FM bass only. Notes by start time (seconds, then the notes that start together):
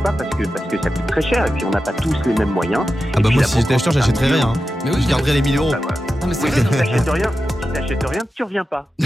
0.06 D2
0.32 D2
0.83 A1
1.34 D2
1.47 D2
1.98 C2
2.11 D2
2.37 D2
2.88 A1
3.39 D2
3.52 D2
4.03 C2
4.16 F1
4.42 F1
4.93 C2
5.44 F1
5.57 F1
6.09 C2
6.21 F1
6.47 F1
6.98 C2
7.50 F1
7.62 F1
7.88 C2
8.01 C2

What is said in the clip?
pas parce que parce que ça coûte très cher et puis on n'a pas tous les mêmes moyens. Ah Et bah puis moi si j'étais acheteur j'achèterais rien. hein. Mais oui, je garderais les 1000 euros. Bah voilà. Non mais c'est Oui, vrai. non, rien, si t'achètes rien, tu reviens pas.